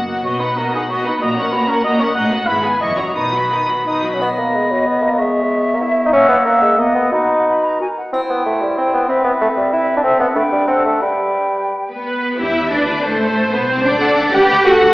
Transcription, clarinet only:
4.22 B3
6.14 A#3
6.78 B3
7.12 F#4
7.80 F#4
8.13 E4
9.09 C4
10.34 D4
11.02 G4

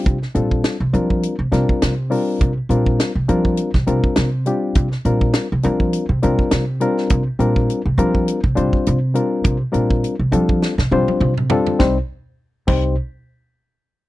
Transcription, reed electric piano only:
Already playing: G3 C4 D4 F4 G4
0.34 G3 C4 D4 F4 A4
0.93 G3 C4 D4 F4 A#4
1.52 G3 C4 D4 F4 A#4
2.10 G3 C4 D4 F4 A#4
2.70 G3 C4 D4 F4 A#4
3.28 G3 C4 D4 F4 A#4
3.87 G3 C4 D4 F4 A#4
4.46 G3 C4 D4 F4 G4
5.05 G3 C4 D4 F4 A#4
5.63 G3 C4 D4 F4 A#4
6.23 G3 C4 D4 F4 A#4
6.80 G3 C4 D4 F4 A#4
7.39 G3 C4 D4 F4 A#4
7.98 G3 C4 D4 F4 A#4
8.55 G3 C4 D4 F4 C5
9.14 G3 C4 D4 F4 A#4
9.72 G3 C4 D4 F4 A#4
10.32 G3 C4 D4 F4 A4
10.92 G3 C4 D4 F4 C5
11.50 G3 C4 D4 F4 A4
11.79 G3 C4 D#4 G4 C5
12.67 G3 C4 D#4 G4 C5

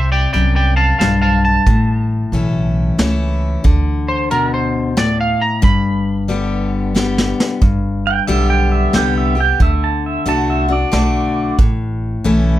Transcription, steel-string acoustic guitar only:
Already playing: C3
0.34 F#2
1.01 G2
1.67 A2
2.33 E3 A3 C#4 E4
2.98 E3 A3 C#4 E4
3.64 D3
4.31 B2
4.97 A2
5.62 G2
6.28 D3 G3 B3 G4
6.95 D3 G3 B3 G4
7.62 G2
8.27 D3 G3 B3 G4
8.93 D3 G3 B3 G4
9.35 B3 G4
9.60 D3
10.26 D3 A3 D4 F#4
10.68 D4 F#4
10.92 D3 A3 D4 F#4
11.59 A2
12.24 E3 A3 C#4 E4

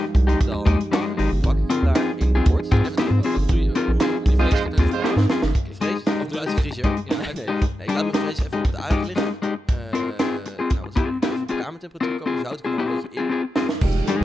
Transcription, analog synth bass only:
0.15 C2
0.54 D#2
0.66 D#2
1.19 G#1
1.32 G1
1.44 G#1
1.83 D#2
2.21 C2
2.46 D#2
2.72 G#2
3.11 G#2
3.37 G1
3.50 G#1
3.88 A#1
4.26 C2
4.66 D#2
4.78 D#2
5.16 G#2
5.43 G1
13.82 F1

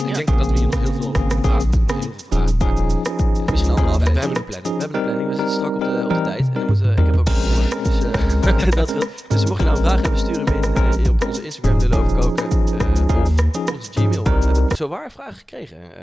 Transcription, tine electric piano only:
0.00 C#3 A#3 C4 G#4
0.27 C#3 A#3 C4 G#4
0.73 C#3 A#3 C4 G#4
1.15 C#3 A#3 C4 G#4
1.44 C#3 A#3 C4 G#4
1.89 C#3 A#3 C4 G#4
2.31 F3 C#4 D#4 G#4
2.61 F3 C#4 D#4 G#4
3.06 F3 C#4 D#4 G#4
3.48 F3 C#4 D#4 G#4
3.77 F3 C#4 D#4 G#4
4.22 F3 C#4 D#4 G#4
4.65 F3 C#4 D#4 G#4
4.94 G3 C4 D#4 A#4
5.39 G3 C4 D#4 A#4
5.81 G3 C4 D#4 A#4
6.10 G3 C4 D#4 A#4
6.55 G3 C4 D#4 A#4
6.97 G3 C4 D#4 A#4
7.27 G#3 C4 C#4 A#4
7.72 G#3 C4 C#4 A#4
8.14 G#3 C4 C#4 A#4
8.43 G#3 C4 C#4 A#4
8.88 G#3 C4 C#4 A#4
9.30 G#3 C4 C#4 A#4
9.59 G#3 C4 C#4 A#4
10.05 G#3 C4 C#4 A#4
10.47 G#3 C4 C#4 A#4
10.76 G#3 C4 C#4 A#4
11.21 G#3 C4 C#4 A#4
11.64 F3 C#4 D#4 G#4
11.93 F3 C#4 D#4 G#4
12.38 F3 C#4 D#4 G#4
12.80 F3 C#4 D#4 G#4
13.09 F3 C#4 D#4 G#4
13.54 F3 C#4 D#4 G#4
13.97 F3 C#4 D#4 G#4
14.26 G3 C4 D#4 A#4
14.71 G3 C4 D#4 A#4

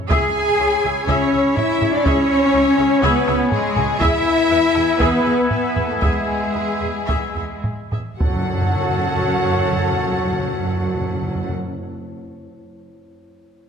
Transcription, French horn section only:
0.10 G#4
1.09 C#4
1.57 E4
1.94 D4
2.04 C#4
3.02 B3
3.51 G#3
4.00 E4
4.99 B3
5.51 B3
5.92 A3
6.03 G#3
8.19 F#4

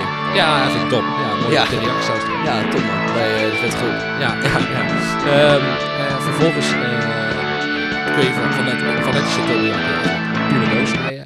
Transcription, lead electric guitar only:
0.03 D5
0.99 C#5
1.85 C#5
2.80 E5
3.09 F#5
3.40 G5
3.44 A5
3.53 G5
3.72 F#5
4.60 E5
5.50 D5
6.40 E5
6.71 F#5
7.30 F#5
7.77 G5
7.93 F#5
8.23 F#5
8.86 D5
9.17 D5
9.46 E5
9.78 G5
10.07 F#5
10.38 E5
10.67 D5
10.97 E5

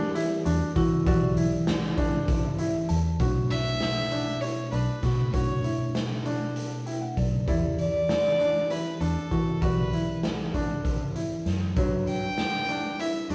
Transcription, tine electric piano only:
Already playing: E3 G3 E4 D5
1.05 E3 E4 G4 D5
2.59 E5
2.89 A5
3.19 B2 A3 D4 E4 C#5
5.32 B2 A3 D4 E4 C#5
6.86 G5
7.02 F#5
7.18 D5
7.46 E3 E4 G4 D5
9.61 E3 E4 G4 D5
11.75 G3 D4 B4

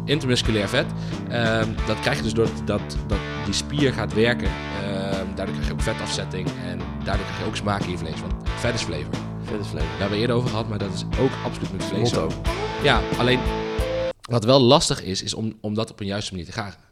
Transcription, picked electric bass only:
Already playing: A1
0.13 A1
0.45 A1
0.80 A1
1.13 G2
1.47 G1
1.79 D2
2.13 D2
2.45 D2
2.80 D2
3.12 D2
3.46 D2
3.80 D2
4.13 D2
4.46 D2
4.80 D2
5.13 D2
5.47 D2
5.80 D2
6.13 D2
6.47 C3
6.81 C2
7.14 A1
7.48 A1
7.81 A1
8.14 A1
8.47 A1
8.80 A1
9.14 A1
9.47 A1
9.80 A1
10.14 A1
10.47 A1
10.80 A1
11.13 A1
11.46 A1
11.80 G2
12.13 G1
12.46 A1
12.79 A1
13.13 A1
13.79 A1

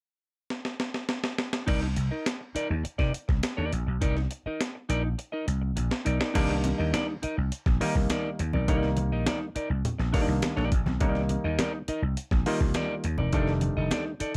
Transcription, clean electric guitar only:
1.67 D#4 A#4 D5
1.82 muted clean electric guitar stroke
1.97 muted clean electric guitar stroke
2.11 D#4 A#4 D#5
2.40 muted clean electric guitar stroke
2.55 D#4 A#4 D5
2.69 muted clean electric guitar stroke
2.84 muted clean electric guitar stroke
2.98 D#4 A#4 D5
3.14 muted clean electric guitar stroke
3.28 muted clean electric guitar stroke
3.43 muted clean electric guitar stroke
3.57 D#4 A#4 D5
3.72 muted clean electric guitar stroke
3.87 muted clean electric guitar stroke
4.01 D#4 A#4 D5
4.17 muted clean electric guitar stroke
4.32 muted clean electric guitar stroke
4.46 D#4 A#4 D#5
4.75 muted clean electric guitar stroke
4.89 D#4 A#4 D5
5.04 muted clean electric guitar stroke
5.18 muted clean electric guitar stroke
5.32 D#4 A#4 D#5
5.47 muted clean electric guitar stroke
5.62 muted clean electric guitar stroke
5.76 muted clean electric guitar stroke
5.91 muted clean electric guitar stroke
6.05 D#4 A#4 D5
6.19 D#4 A#4 D5
6.34 D#4 A#4 D5
6.64 muted clean electric guitar stroke
6.78 D#4 A#4 D#5
6.93 D#4 A#4 D5
7.08 muted clean electric guitar stroke
7.22 D#4 A#4 D#5
7.37 muted clean electric guitar stroke
7.66 muted clean electric guitar stroke
7.81 D#4 A#4 D#5
7.96 muted clean electric guitar stroke
8.10 D#4 A#4 D5
8.39 muted clean electric guitar stroke
8.54 D#4 A#4 D5
8.68 D#4 A#4 D5
8.98 muted clean electric guitar stroke
9.12 D#4 A#4 D#5
9.26 D#4 A#4 D5
9.41 muted clean electric guitar stroke
9.55 D#4 A#4 D5
9.70 muted clean electric guitar stroke
9.98 muted clean electric guitar stroke
10.13 D#4 A#4 D5
10.28 muted clean electric guitar stroke
10.43 muted clean electric guitar stroke
10.57 D#4 A#4 D5
10.71 muted clean electric guitar stroke
10.86 muted clean electric guitar stroke
11.00 D#4 A#4 D5
11.30 muted clean electric guitar stroke
11.44 D#4 A#4 D#5
11.59 D#4 A#4 D5
11.74 muted clean electric guitar stroke
11.88 D#4 A#4 D#5
12.03 muted clean electric guitar stroke
12.32 muted clean electric guitar stroke
12.46 D#4 A#4 D#5
12.62 muted clean electric guitar stroke
12.75 D#4 A#4 D5
13.04 muted clean electric guitar stroke
13.18 D#4 A#4 D5
13.33 D#4 A4 D5
13.62 muted clean electric guitar stroke
13.77 D#4 A4 D#5
13.92 D#4 A4 D5
14.06 muted clean electric guitar stroke
14.20 D#4 A4 D5

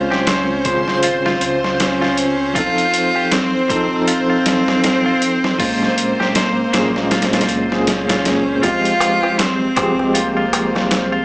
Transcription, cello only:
Already playing: C#4
1.82 C#4
2.57 F4
3.33 C4
4.09 C4
5.61 A#3
7.89 C#4
8.64 F4
9.40 C4
10.16 A#3

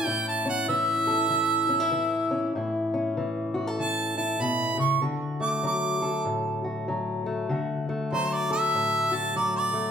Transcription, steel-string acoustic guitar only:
Already playing: E3 C#4 A4
0.06 A2 E4
0.46 C#4
0.69 E3
1.07 A4
1.30 E3
1.69 C#4
1.80 E4
1.92 E3
2.31 C#4
2.55 A2 E4
2.94 C#4
3.17 E3
3.54 F#4
3.67 A4
3.79 E3
4.18 E4
4.40 B2
4.77 C#3
5.02 D3 F#4
5.40 A3
5.63 F#3
6.02 A4
6.25 A2
6.64 F#4
6.88 F#3
7.26 A3
7.49 D3 F#4
7.89 A3
8.12 F#3
8.51 A4
8.74 A2
9.12 F#4
9.36 F#3
9.74 A3

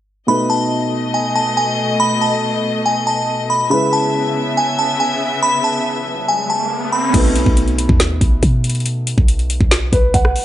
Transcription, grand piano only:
0.27 B2 A3 D#4 B4
3.70 C#3 G#3 E4 B4
7.13 B2 A3 D#4 B4
9.93 B4
10.14 F#5

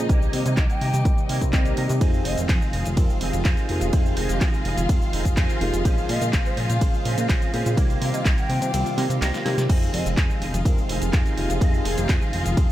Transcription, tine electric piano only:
0.09 C3 D#3 G3 A#3 C4
1.05 C3 D#3 G3 A#3 C4
1.41 C3 D#3 G3 A#3 C4
2.01 C3 D#3 F3 G#3 C4
2.97 C3 D#3 F3 G#3 C4
3.69 C3 D#3 F3 G#3 A#3
3.93 C3 D#3 F3 G#3 C4
4.89 C3 D#3 F3 G#3 C4
5.61 C3 D#3 F3 G#3 A#3
5.85 C#3 F3 G#3 A#3 C5
6.81 C#3 F3 G#3 A#3 C5
7.53 C#3 F3 G#3 A#3 C4
7.77 C3 D#3 G3 A#3 C4
8.73 C3 D#3 G3 A#3 C4
9.45 C3 D#3 G3 A#3 C4
9.69 C3 D#3 F3 C4
10.65 C3 D#3 F3 G#3 C4
11.37 C3 D#3 F3 G#3 A#3
11.61 C3 D#3 F3 G#3 C4
12.57 C3 D#3 F3 G#3 C4

